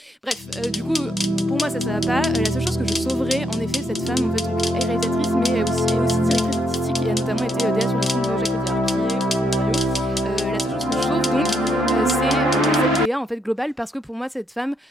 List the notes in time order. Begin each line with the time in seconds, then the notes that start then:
0.31 E2 B2 G3 E4, closed hi-hat
0.53 closed hi-hat
0.64 closed hi-hat
0.74 closed hi-hat
0.95 closed hi-hat
1.17 closed hi-hat
1.20 closed hi-hat
1.24 closed hi-hat
1.38 closed hi-hat
1.60 closed hi-hat
1.81 closed hi-hat
2.03 closed hi-hat
2.24 closed hi-hat
2.35 closed hi-hat
2.45 closed hi-hat
2.67 closed hi-hat
2.88 closed hi-hat
2.92 closed hi-hat
2.95 closed hi-hat
3.10 closed hi-hat
3.31 closed hi-hat
3.53 closed hi-hat
3.74 F2 C3 A3 F4, closed hi-hat
3.95 closed hi-hat
4.06 closed hi-hat
4.17 closed hi-hat
4.38 closed hi-hat
4.60 closed hi-hat
4.63 closed hi-hat
4.67 closed hi-hat
4.81 closed hi-hat
5.03 closed hi-hat
5.24 closed hi-hat
5.45 closed hi-hat
5.67 closed hi-hat
5.78 closed hi-hat
5.88 closed hi-hat
6.10 closed hi-hat
6.31 closed hi-hat
6.35 closed hi-hat
6.38 closed hi-hat
6.53 closed hi-hat
6.74 closed hi-hat
6.95 closed hi-hat
7.17 C2 G3 E4, closed hi-hat
7.38 closed hi-hat
7.49 closed hi-hat
7.60 closed hi-hat
7.81 closed hi-hat
8.03 closed hi-hat
8.06 closed hi-hat
8.10 closed hi-hat
8.24 closed hi-hat
8.45 closed hi-hat
8.67 closed hi-hat
8.88 closed hi-hat
9.10 closed hi-hat
9.21 closed hi-hat
9.31 closed hi-hat
9.53 closed hi-hat
9.74 closed hi-hat
9.78 closed hi-hat
9.81 closed hi-hat
9.95 closed hi-hat
10.17 closed hi-hat
10.38 closed hi-hat
10.60 D2 D3 C4 F4, closed hi-hat, riser
10.81 closed hi-hat
10.92 closed hi-hat
11.03 closed hi-hat
11.24 closed hi-hat
11.45 closed hi-hat
11.49 closed hi-hat
11.53 closed hi-hat
11.67 closed hi-hat
11.88 closed hi-hat
12.10 closed hi-hat
12.31 closed hi-hat
12.52 closed hi-hat
12.64 closed hi-hat
12.74 closed hi-hat
12.95 closed hi-hat